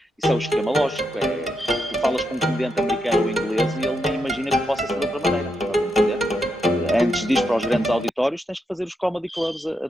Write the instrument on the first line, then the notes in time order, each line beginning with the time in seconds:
harpsichord
0.23 D#3 D#4 G4
0.52 G#4
0.75 D3 A#4
0.99 C5
1.22 C3 D5
1.47 D#5
1.68 A#2 D4 F5
1.94 D5
2.05 A#3
2.18 C5
2.41 D#3 D#4 A#4
2.78 G3
2.90 G4
3.12 F3 C4 G#4
3.36 A#4
3.58 D#3 C5
3.83 D5
4.04 D3 D#5
4.30 F5
4.52 C3 C4 G5
4.79 E5
4.90 G2
5.02 D5
5.25 F2 C4 C5
5.61 G2
5.74 G#4
5.96 G#2 C4 G#4
6.21 A#4
6.31 G2
6.42 C5
6.63 F2 C4 D5
6.89 D#5
7.00 F3
7.14 F5
7.36 G2 B3 G5
7.63 D#5
7.72 D2
7.85 D5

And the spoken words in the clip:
Isso é o esquema lógico, é tu falas com um comediante americano ou inglês e ele nem imagina que possa ser de outra maneira, estás a entender? Eh, antes ir para os grandes auditórios, tens que fazer os comedy clubs a, a